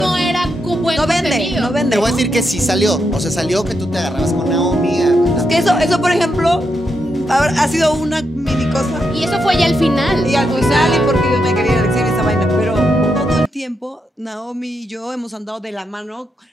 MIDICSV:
0, 0, Header, 1, 7, 480
1, 0, Start_track
1, 0, Key_signature, -6, "minor"
1, 0, Tempo, 535236
1, 865, Time_signature, 2, 2, 24, 8
1, 12066, End_track
2, 0, Start_track
2, 0, Title_t, "Cornet"
2, 0, Program_c, 0, 56
2, 161, Note_on_c, 0, 66, 38
2, 244, Note_off_c, 0, 66, 0
2, 644, Note_on_c, 0, 66, 49
2, 727, Note_off_c, 0, 66, 0
2, 1115, Note_on_c, 0, 66, 46
2, 1199, Note_off_c, 0, 66, 0
2, 1595, Note_on_c, 0, 66, 47
2, 1679, Note_off_c, 0, 66, 0
2, 2072, Note_on_c, 0, 66, 44
2, 2157, Note_off_c, 0, 66, 0
2, 2548, Note_on_c, 0, 66, 57
2, 2634, Note_off_c, 0, 66, 0
2, 3015, Note_on_c, 0, 66, 49
2, 3104, Note_off_c, 0, 66, 0
2, 3494, Note_on_c, 0, 66, 57
2, 3584, Note_off_c, 0, 66, 0
2, 3737, Note_on_c, 0, 68, 60
2, 4189, Note_off_c, 0, 68, 0
2, 4226, Note_on_c, 0, 68, 64
2, 4706, Note_on_c, 0, 70, 61
2, 4720, Note_off_c, 0, 68, 0
2, 5180, Note_off_c, 0, 70, 0
2, 5185, Note_on_c, 0, 70, 57
2, 5634, Note_off_c, 0, 70, 0
2, 5672, Note_on_c, 0, 70, 49
2, 7315, Note_off_c, 0, 70, 0
2, 7589, Note_on_c, 0, 75, 89
2, 7812, Note_off_c, 0, 75, 0
2, 7837, Note_on_c, 0, 73, 86
2, 7944, Note_off_c, 0, 73, 0
2, 8067, Note_on_c, 0, 75, 91
2, 8175, Note_off_c, 0, 75, 0
2, 8302, Note_on_c, 0, 77, 94
2, 8529, Note_off_c, 0, 77, 0
2, 8546, Note_on_c, 0, 75, 88
2, 8655, Note_off_c, 0, 75, 0
2, 8796, Note_on_c, 0, 73, 88
2, 9016, Note_off_c, 0, 73, 0
2, 9035, Note_on_c, 0, 71, 90
2, 9142, Note_off_c, 0, 71, 0
2, 9277, Note_on_c, 0, 70, 104
2, 9383, Note_off_c, 0, 70, 0
2, 9514, Note_on_c, 0, 71, 104
2, 9759, Note_on_c, 0, 73, 110
2, 9773, Note_off_c, 0, 71, 0
2, 9979, Note_off_c, 0, 73, 0
2, 9985, Note_on_c, 0, 71, 111
2, 10321, Note_off_c, 0, 71, 0
2, 10361, Note_on_c, 0, 68, 98
2, 10412, Note_off_c, 0, 68, 0
2, 10470, Note_on_c, 0, 66, 112
2, 11393, Note_off_c, 0, 66, 0
2, 11441, Note_on_c, 0, 75, 104
2, 11770, Note_off_c, 0, 75, 0
2, 11793, Note_on_c, 0, 73, 107
2, 11846, Note_off_c, 0, 73, 0
2, 11909, Note_on_c, 0, 75, 113
2, 12066, Note_off_c, 0, 75, 0
2, 12066, End_track
3, 0, Start_track
3, 0, Title_t, "Euphonium"
3, 0, Program_c, 1, 58
3, 141, Note_on_c, 1, 61, 63
3, 250, Note_off_c, 1, 61, 0
3, 391, Note_on_c, 1, 63, 61
3, 612, Note_off_c, 1, 63, 0
3, 621, Note_on_c, 1, 65, 63
3, 730, Note_off_c, 1, 65, 0
3, 856, Note_on_c, 1, 63, 68
3, 966, Note_off_c, 1, 63, 0
3, 1101, Note_on_c, 1, 61, 61
3, 1327, Note_off_c, 1, 61, 0
3, 1353, Note_on_c, 1, 59, 58
3, 1459, Note_off_c, 1, 59, 0
3, 1578, Note_on_c, 1, 58, 60
3, 1688, Note_off_c, 1, 58, 0
3, 1835, Note_on_c, 1, 59, 73
3, 2044, Note_off_c, 1, 59, 0
3, 2049, Note_on_c, 1, 61, 70
3, 2161, Note_off_c, 1, 61, 0
3, 2303, Note_on_c, 1, 59, 69
3, 2640, Note_off_c, 1, 59, 0
3, 2671, Note_on_c, 1, 56, 71
3, 2785, Note_on_c, 1, 54, 70
3, 2798, Note_off_c, 1, 56, 0
3, 3736, Note_off_c, 1, 54, 0
3, 3741, Note_on_c, 1, 63, 89
3, 3851, Note_off_c, 1, 63, 0
3, 3982, Note_on_c, 1, 61, 87
3, 4208, Note_off_c, 1, 61, 0
3, 4234, Note_on_c, 1, 63, 76
3, 4455, Note_off_c, 1, 63, 0
3, 4468, Note_on_c, 1, 65, 86
3, 4710, Note_on_c, 1, 63, 82
3, 4723, Note_off_c, 1, 65, 0
3, 5091, Note_on_c, 1, 61, 74
3, 5104, Note_off_c, 1, 63, 0
3, 5198, Note_on_c, 1, 62, 64
3, 5211, Note_off_c, 1, 61, 0
3, 5416, Note_off_c, 1, 62, 0
3, 5422, Note_on_c, 1, 65, 63
3, 5532, Note_off_c, 1, 65, 0
3, 5668, Note_on_c, 1, 66, 64
3, 7073, Note_off_c, 1, 66, 0
3, 8067, Note_on_c, 1, 66, 66
3, 8515, Note_off_c, 1, 66, 0
3, 8546, Note_on_c, 1, 63, 76
3, 8994, Note_off_c, 1, 63, 0
3, 9032, Note_on_c, 1, 66, 80
3, 9477, Note_off_c, 1, 66, 0
3, 9521, Note_on_c, 1, 68, 84
3, 9962, Note_off_c, 1, 68, 0
3, 9994, Note_on_c, 1, 66, 92
3, 10915, Note_off_c, 1, 66, 0
3, 10957, Note_on_c, 1, 63, 87
3, 11399, Note_off_c, 1, 63, 0
3, 11423, Note_on_c, 1, 59, 93
3, 11898, Note_on_c, 1, 63, 83
3, 11911, Note_off_c, 1, 59, 0
3, 12066, Note_off_c, 1, 63, 0
3, 12066, End_track
4, 0, Start_track
4, 0, Title_t, "French horn section"
4, 0, Program_c, 2, 60
4, 149, Note_on_c, 2, 54, 44
4, 150, Note_on_c, 2, 58, 42
4, 152, Note_on_c, 2, 63, 39
4, 235, Note_off_c, 2, 54, 0
4, 236, Note_off_c, 2, 58, 0
4, 237, Note_off_c, 2, 63, 0
4, 632, Note_on_c, 2, 63, 42
4, 637, Note_on_c, 2, 54, 38
4, 638, Note_on_c, 2, 58, 39
4, 717, Note_off_c, 2, 63, 0
4, 721, Note_off_c, 2, 54, 0
4, 722, Note_off_c, 2, 58, 0
4, 1117, Note_on_c, 2, 63, 41
4, 1118, Note_on_c, 2, 54, 43
4, 1121, Note_on_c, 2, 58, 47
4, 1201, Note_off_c, 2, 63, 0
4, 1202, Note_off_c, 2, 54, 0
4, 1204, Note_off_c, 2, 58, 0
4, 1591, Note_on_c, 2, 54, 46
4, 1593, Note_on_c, 2, 58, 45
4, 1593, Note_on_c, 2, 63, 45
4, 1677, Note_off_c, 2, 54, 0
4, 1678, Note_off_c, 2, 58, 0
4, 1678, Note_off_c, 2, 63, 0
4, 2081, Note_on_c, 2, 54, 47
4, 2081, Note_on_c, 2, 59, 51
4, 2083, Note_on_c, 2, 63, 47
4, 2164, Note_off_c, 2, 54, 0
4, 2164, Note_off_c, 2, 59, 0
4, 2166, Note_off_c, 2, 63, 0
4, 2554, Note_on_c, 2, 59, 51
4, 2556, Note_on_c, 2, 63, 49
4, 2558, Note_on_c, 2, 54, 55
4, 2639, Note_off_c, 2, 59, 0
4, 2640, Note_off_c, 2, 63, 0
4, 2642, Note_off_c, 2, 54, 0
4, 3019, Note_on_c, 2, 59, 58
4, 3022, Note_on_c, 2, 63, 56
4, 3027, Note_on_c, 2, 54, 55
4, 3107, Note_off_c, 2, 59, 0
4, 3110, Note_off_c, 2, 63, 0
4, 3114, Note_off_c, 2, 54, 0
4, 3508, Note_on_c, 2, 63, 56
4, 3512, Note_on_c, 2, 54, 60
4, 3512, Note_on_c, 2, 59, 59
4, 3594, Note_off_c, 2, 63, 0
4, 3597, Note_off_c, 2, 59, 0
4, 3598, Note_off_c, 2, 54, 0
4, 3745, Note_on_c, 2, 53, 69
4, 3746, Note_on_c, 2, 59, 68
4, 3746, Note_on_c, 2, 65, 70
4, 4193, Note_off_c, 2, 53, 0
4, 4194, Note_off_c, 2, 59, 0
4, 4194, Note_off_c, 2, 65, 0
4, 4223, Note_on_c, 2, 65, 55
4, 4225, Note_on_c, 2, 59, 53
4, 4229, Note_on_c, 2, 53, 54
4, 4672, Note_off_c, 2, 65, 0
4, 4673, Note_off_c, 2, 59, 0
4, 4675, Note_off_c, 2, 53, 0
4, 4710, Note_on_c, 2, 54, 64
4, 4710, Note_on_c, 2, 58, 60
4, 4713, Note_on_c, 2, 63, 59
4, 5182, Note_off_c, 2, 58, 0
4, 5190, Note_off_c, 2, 54, 0
4, 5191, Note_off_c, 2, 63, 0
4, 5193, Note_on_c, 2, 58, 50
4, 5194, Note_on_c, 2, 56, 51
4, 5194, Note_on_c, 2, 65, 49
4, 5638, Note_off_c, 2, 58, 0
4, 5663, Note_on_c, 2, 54, 49
4, 5666, Note_on_c, 2, 66, 47
4, 5668, Note_on_c, 2, 58, 48
4, 5672, Note_off_c, 2, 56, 0
4, 5672, Note_off_c, 2, 65, 0
4, 7311, Note_off_c, 2, 54, 0
4, 7312, Note_off_c, 2, 66, 0
4, 7313, Note_off_c, 2, 58, 0
4, 7833, Note_on_c, 2, 58, 57
4, 7833, Note_on_c, 2, 66, 63
4, 7835, Note_on_c, 2, 63, 55
4, 7918, Note_off_c, 2, 58, 0
4, 7919, Note_off_c, 2, 66, 0
4, 7920, Note_off_c, 2, 63, 0
4, 8310, Note_on_c, 2, 63, 55
4, 8311, Note_on_c, 2, 58, 57
4, 8313, Note_on_c, 2, 66, 57
4, 8396, Note_off_c, 2, 63, 0
4, 8397, Note_off_c, 2, 58, 0
4, 8398, Note_off_c, 2, 66, 0
4, 8786, Note_on_c, 2, 58, 63
4, 8787, Note_on_c, 2, 63, 58
4, 8789, Note_on_c, 2, 66, 62
4, 8873, Note_off_c, 2, 58, 0
4, 8874, Note_off_c, 2, 63, 0
4, 8875, Note_off_c, 2, 66, 0
4, 9278, Note_on_c, 2, 63, 63
4, 9278, Note_on_c, 2, 66, 68
4, 9280, Note_on_c, 2, 58, 62
4, 9362, Note_off_c, 2, 66, 0
4, 9363, Note_off_c, 2, 63, 0
4, 9364, Note_off_c, 2, 58, 0
4, 9754, Note_on_c, 2, 59, 71
4, 9756, Note_on_c, 2, 63, 70
4, 9756, Note_on_c, 2, 66, 66
4, 9839, Note_off_c, 2, 59, 0
4, 9840, Note_off_c, 2, 63, 0
4, 9841, Note_off_c, 2, 66, 0
4, 10234, Note_on_c, 2, 59, 73
4, 10235, Note_on_c, 2, 63, 68
4, 10235, Note_on_c, 2, 66, 82
4, 10319, Note_off_c, 2, 59, 0
4, 10320, Note_off_c, 2, 63, 0
4, 10320, Note_off_c, 2, 66, 0
4, 10707, Note_on_c, 2, 59, 74
4, 10708, Note_on_c, 2, 63, 77
4, 10715, Note_on_c, 2, 66, 76
4, 10794, Note_off_c, 2, 59, 0
4, 10794, Note_off_c, 2, 63, 0
4, 10800, Note_off_c, 2, 66, 0
4, 11193, Note_on_c, 2, 66, 75
4, 11195, Note_on_c, 2, 59, 71
4, 11196, Note_on_c, 2, 63, 77
4, 11279, Note_off_c, 2, 66, 0
4, 11280, Note_off_c, 2, 59, 0
4, 11281, Note_off_c, 2, 63, 0
4, 11666, Note_on_c, 2, 63, 76
4, 11667, Note_on_c, 2, 59, 76
4, 11669, Note_on_c, 2, 68, 69
4, 11753, Note_off_c, 2, 63, 0
4, 11754, Note_off_c, 2, 59, 0
4, 11755, Note_off_c, 2, 68, 0
4, 12066, End_track
5, 0, Start_track
5, 0, Title_t, "Trombone section"
5, 0, Program_c, 3, 61
5, 7617, Note_on_c, 3, 54, 70
5, 7617, Note_on_c, 3, 58, 64
5, 9487, Note_off_c, 3, 54, 0
5, 9487, Note_off_c, 3, 58, 0
5, 9514, Note_on_c, 3, 59, 76
5, 9518, Note_on_c, 3, 51, 82
5, 11413, Note_off_c, 3, 51, 0
5, 11421, Note_off_c, 3, 59, 0
5, 11424, Note_on_c, 3, 51, 91
5, 11432, Note_on_c, 3, 59, 80
5, 12066, Note_off_c, 3, 51, 0
5, 12066, Note_off_c, 3, 59, 0
5, 12066, End_track
6, 0, Start_track
6, 0, Title_t, "Tuba"
6, 0, Program_c, 4, 58
6, 0, Note_on_c, 4, 39, 58
6, 307, Note_off_c, 4, 39, 0
6, 378, Note_on_c, 4, 34, 58
6, 782, Note_off_c, 4, 34, 0
6, 866, Note_on_c, 4, 39, 53
6, 1266, Note_off_c, 4, 39, 0
6, 1346, Note_on_c, 4, 34, 53
6, 1746, Note_off_c, 4, 34, 0
6, 1819, Note_on_c, 4, 35, 63
6, 2181, Note_off_c, 4, 35, 0
6, 2302, Note_on_c, 4, 42, 66
6, 2705, Note_off_c, 4, 42, 0
6, 2781, Note_on_c, 4, 35, 66
6, 3184, Note_off_c, 4, 35, 0
6, 3259, Note_on_c, 4, 42, 65
6, 3663, Note_off_c, 4, 42, 0
6, 3743, Note_on_c, 4, 41, 74
6, 4169, Note_off_c, 4, 41, 0
6, 4222, Note_on_c, 4, 41, 71
6, 4649, Note_off_c, 4, 41, 0
6, 4701, Note_on_c, 4, 34, 71
6, 5129, Note_off_c, 4, 34, 0
6, 5185, Note_on_c, 4, 34, 57
6, 5610, Note_off_c, 4, 34, 0
6, 5669, Note_on_c, 4, 39, 54
6, 6093, Note_off_c, 4, 39, 0
6, 6148, Note_on_c, 4, 39, 48
6, 6572, Note_off_c, 4, 39, 0
6, 6627, Note_on_c, 4, 39, 47
6, 7052, Note_off_c, 4, 39, 0
6, 7106, Note_on_c, 4, 39, 50
6, 7531, Note_off_c, 4, 39, 0
6, 7588, Note_on_c, 4, 39, 74
6, 7989, Note_off_c, 4, 39, 0
6, 8079, Note_on_c, 4, 34, 68
6, 8474, Note_off_c, 4, 34, 0
6, 8559, Note_on_c, 4, 39, 77
6, 8954, Note_off_c, 4, 39, 0
6, 9032, Note_on_c, 4, 34, 78
6, 9430, Note_off_c, 4, 34, 0
6, 9508, Note_on_c, 4, 35, 86
6, 9908, Note_off_c, 4, 35, 0
6, 9989, Note_on_c, 4, 42, 90
6, 10389, Note_off_c, 4, 42, 0
6, 10468, Note_on_c, 4, 35, 98
6, 10868, Note_off_c, 4, 35, 0
6, 10955, Note_on_c, 4, 42, 101
6, 11351, Note_off_c, 4, 42, 0
6, 11433, Note_on_c, 4, 32, 96
6, 11831, Note_off_c, 4, 32, 0
6, 11918, Note_on_c, 4, 39, 94
6, 12066, Note_off_c, 4, 39, 0
6, 12066, End_track
7, 0, Start_track
7, 0, Title_t, "Drums"
7, 157, Note_on_c, 9, 38, 38
7, 247, Note_off_c, 9, 38, 0
7, 279, Note_on_c, 9, 38, 40
7, 369, Note_off_c, 9, 38, 0
7, 400, Note_on_c, 9, 35, 63
7, 400, Note_on_c, 9, 38, 55
7, 489, Note_off_c, 9, 35, 0
7, 489, Note_off_c, 9, 38, 0
7, 641, Note_on_c, 9, 38, 44
7, 731, Note_off_c, 9, 38, 0
7, 757, Note_on_c, 9, 38, 43
7, 847, Note_off_c, 9, 38, 0
7, 878, Note_on_c, 9, 35, 71
7, 878, Note_on_c, 9, 38, 60
7, 968, Note_off_c, 9, 35, 0
7, 968, Note_off_c, 9, 38, 0
7, 1118, Note_on_c, 9, 38, 41
7, 1208, Note_off_c, 9, 38, 0
7, 1237, Note_on_c, 9, 38, 44
7, 1327, Note_off_c, 9, 38, 0
7, 1359, Note_on_c, 9, 35, 64
7, 1359, Note_on_c, 9, 38, 63
7, 1449, Note_off_c, 9, 35, 0
7, 1449, Note_off_c, 9, 38, 0
7, 1600, Note_on_c, 9, 38, 43
7, 1689, Note_off_c, 9, 38, 0
7, 1722, Note_on_c, 9, 38, 45
7, 1812, Note_off_c, 9, 38, 0
7, 1840, Note_on_c, 9, 35, 69
7, 1840, Note_on_c, 9, 38, 67
7, 1930, Note_off_c, 9, 35, 0
7, 1930, Note_off_c, 9, 38, 0
7, 2076, Note_on_c, 9, 38, 47
7, 2166, Note_off_c, 9, 38, 0
7, 2197, Note_on_c, 9, 38, 43
7, 2286, Note_off_c, 9, 38, 0
7, 2316, Note_on_c, 9, 35, 61
7, 2316, Note_on_c, 9, 38, 66
7, 2405, Note_off_c, 9, 35, 0
7, 2405, Note_off_c, 9, 38, 0
7, 2555, Note_on_c, 9, 38, 46
7, 2645, Note_off_c, 9, 38, 0
7, 2675, Note_on_c, 9, 38, 47
7, 2765, Note_off_c, 9, 38, 0
7, 2797, Note_on_c, 9, 35, 75
7, 2797, Note_on_c, 9, 38, 68
7, 2886, Note_off_c, 9, 35, 0
7, 2886, Note_off_c, 9, 38, 0
7, 3037, Note_on_c, 9, 38, 46
7, 3126, Note_off_c, 9, 38, 0
7, 3155, Note_on_c, 9, 38, 38
7, 3245, Note_off_c, 9, 38, 0
7, 3275, Note_on_c, 9, 35, 61
7, 3275, Note_on_c, 9, 38, 66
7, 3365, Note_off_c, 9, 35, 0
7, 3365, Note_off_c, 9, 38, 0
7, 3514, Note_on_c, 9, 38, 48
7, 3604, Note_off_c, 9, 38, 0
7, 3631, Note_on_c, 9, 38, 51
7, 3721, Note_off_c, 9, 38, 0
7, 3751, Note_on_c, 9, 35, 77
7, 3751, Note_on_c, 9, 38, 65
7, 3751, Note_on_c, 9, 49, 29
7, 3841, Note_off_c, 9, 35, 0
7, 3841, Note_off_c, 9, 38, 0
7, 3841, Note_off_c, 9, 49, 0
7, 3992, Note_on_c, 9, 38, 48
7, 4082, Note_off_c, 9, 38, 0
7, 4114, Note_on_c, 9, 38, 41
7, 4203, Note_off_c, 9, 38, 0
7, 4226, Note_on_c, 9, 35, 62
7, 4226, Note_on_c, 9, 38, 59
7, 4315, Note_off_c, 9, 35, 0
7, 4315, Note_off_c, 9, 38, 0
7, 4470, Note_on_c, 9, 38, 45
7, 4560, Note_off_c, 9, 38, 0
7, 4591, Note_on_c, 9, 38, 47
7, 4681, Note_off_c, 9, 38, 0
7, 4710, Note_on_c, 9, 35, 72
7, 4710, Note_on_c, 9, 38, 72
7, 4799, Note_off_c, 9, 35, 0
7, 4799, Note_off_c, 9, 38, 0
7, 4957, Note_on_c, 9, 38, 45
7, 5047, Note_off_c, 9, 38, 0
7, 5075, Note_on_c, 9, 38, 40
7, 5165, Note_off_c, 9, 38, 0
7, 5195, Note_on_c, 9, 35, 55
7, 5195, Note_on_c, 9, 38, 62
7, 5285, Note_off_c, 9, 35, 0
7, 5285, Note_off_c, 9, 38, 0
7, 5436, Note_on_c, 9, 38, 43
7, 5525, Note_off_c, 9, 38, 0
7, 5559, Note_on_c, 9, 38, 46
7, 5648, Note_off_c, 9, 38, 0
7, 5677, Note_on_c, 9, 35, 70
7, 5677, Note_on_c, 9, 38, 62
7, 5767, Note_off_c, 9, 35, 0
7, 5767, Note_off_c, 9, 38, 0
7, 5919, Note_on_c, 9, 38, 39
7, 6008, Note_off_c, 9, 38, 0
7, 6038, Note_on_c, 9, 38, 43
7, 6127, Note_off_c, 9, 38, 0
7, 6159, Note_on_c, 9, 35, 55
7, 6159, Note_on_c, 9, 38, 58
7, 6249, Note_off_c, 9, 35, 0
7, 6249, Note_off_c, 9, 38, 0
7, 6401, Note_on_c, 9, 38, 44
7, 6491, Note_off_c, 9, 38, 0
7, 6515, Note_on_c, 9, 38, 47
7, 6605, Note_off_c, 9, 38, 0
7, 6632, Note_on_c, 9, 35, 62
7, 6632, Note_on_c, 9, 38, 53
7, 6722, Note_off_c, 9, 35, 0
7, 6722, Note_off_c, 9, 38, 0
7, 7113, Note_on_c, 9, 35, 55
7, 7113, Note_on_c, 9, 38, 58
7, 7203, Note_off_c, 9, 35, 0
7, 7203, Note_off_c, 9, 38, 0
7, 7595, Note_on_c, 9, 35, 80
7, 7595, Note_on_c, 9, 38, 74
7, 7595, Note_on_c, 9, 49, 54
7, 7685, Note_off_c, 9, 35, 0
7, 7685, Note_off_c, 9, 38, 0
7, 7685, Note_off_c, 9, 49, 0
7, 7836, Note_on_c, 9, 38, 50
7, 7926, Note_off_c, 9, 38, 0
7, 7957, Note_on_c, 9, 38, 53
7, 8047, Note_off_c, 9, 38, 0
7, 8080, Note_on_c, 9, 35, 70
7, 8080, Note_on_c, 9, 38, 68
7, 8169, Note_off_c, 9, 35, 0
7, 8169, Note_off_c, 9, 38, 0
7, 8317, Note_on_c, 9, 38, 52
7, 8407, Note_off_c, 9, 38, 0
7, 8441, Note_on_c, 9, 38, 51
7, 8531, Note_off_c, 9, 38, 0
7, 8554, Note_on_c, 9, 35, 78
7, 8554, Note_on_c, 9, 38, 72
7, 8644, Note_off_c, 9, 35, 0
7, 8644, Note_off_c, 9, 38, 0
7, 8796, Note_on_c, 9, 38, 54
7, 8886, Note_off_c, 9, 38, 0
7, 8921, Note_on_c, 9, 38, 51
7, 9011, Note_off_c, 9, 38, 0
7, 9037, Note_on_c, 9, 35, 71
7, 9037, Note_on_c, 9, 38, 66
7, 9126, Note_off_c, 9, 35, 0
7, 9126, Note_off_c, 9, 38, 0
7, 9278, Note_on_c, 9, 38, 55
7, 9368, Note_off_c, 9, 38, 0
7, 9400, Note_on_c, 9, 38, 53
7, 9489, Note_off_c, 9, 38, 0
7, 9518, Note_on_c, 9, 35, 85
7, 9518, Note_on_c, 9, 38, 76
7, 9608, Note_off_c, 9, 35, 0
7, 9608, Note_off_c, 9, 38, 0
7, 9763, Note_on_c, 9, 38, 55
7, 9853, Note_off_c, 9, 38, 0
7, 9883, Note_on_c, 9, 38, 52
7, 9973, Note_off_c, 9, 38, 0
7, 10001, Note_on_c, 9, 35, 79
7, 10001, Note_on_c, 9, 38, 77
7, 10091, Note_off_c, 9, 35, 0
7, 10091, Note_off_c, 9, 38, 0
7, 10242, Note_on_c, 9, 38, 50
7, 10332, Note_off_c, 9, 38, 0
7, 10359, Note_on_c, 9, 38, 58
7, 10448, Note_off_c, 9, 38, 0
7, 10479, Note_on_c, 9, 35, 86
7, 10479, Note_on_c, 9, 38, 78
7, 10568, Note_off_c, 9, 35, 0
7, 10568, Note_off_c, 9, 38, 0
7, 10717, Note_on_c, 9, 38, 52
7, 10807, Note_off_c, 9, 38, 0
7, 10838, Note_on_c, 9, 38, 53
7, 10927, Note_off_c, 9, 38, 0
7, 10956, Note_on_c, 9, 35, 76
7, 10956, Note_on_c, 9, 38, 74
7, 11046, Note_off_c, 9, 35, 0
7, 11046, Note_off_c, 9, 38, 0
7, 11201, Note_on_c, 9, 38, 59
7, 11291, Note_off_c, 9, 38, 0
7, 11317, Note_on_c, 9, 38, 55
7, 11406, Note_off_c, 9, 38, 0
7, 11438, Note_on_c, 9, 35, 82
7, 11438, Note_on_c, 9, 38, 82
7, 11438, Note_on_c, 9, 49, 32
7, 11528, Note_off_c, 9, 35, 0
7, 11528, Note_off_c, 9, 38, 0
7, 11528, Note_off_c, 9, 49, 0
7, 11679, Note_on_c, 9, 38, 51
7, 11768, Note_off_c, 9, 38, 0
7, 11799, Note_on_c, 9, 38, 47
7, 11889, Note_off_c, 9, 38, 0
7, 11922, Note_on_c, 9, 35, 74
7, 11922, Note_on_c, 9, 38, 73
7, 12012, Note_off_c, 9, 35, 0
7, 12012, Note_off_c, 9, 38, 0
7, 12066, End_track
0, 0, End_of_file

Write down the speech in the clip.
no era buen No vende, contenido. no vende. Te voy a decir que sí salió. O sea, salió que tú te agarrabas con Naomi. la Es que eso, eso, por ejemplo, mm, ha sido una mini cosa. Y eso fue ya al final. Y al O final, sea, y porque yo me quería ir y esa vaina, pero todo el tiempo, Naomi y yo hemos andado de la mano,